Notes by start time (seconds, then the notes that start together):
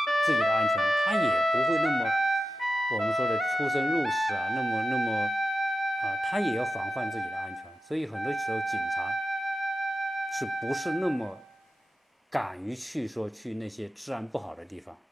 0.07 D5
0.41 E5
0.78 D5
1.13 E5
1.85 F#5
2.04 G5
2.60 B5
2.99 E5
3.40 F#5
4.05 A5
4.29 G5
8.14 G5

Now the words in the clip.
自己的安全，他也不会那么。我们说的出生入死啊，那么那么啊，他也要防范自己的安全，所以很多时候警察是不是那么敢于去说去那些治安不好的地方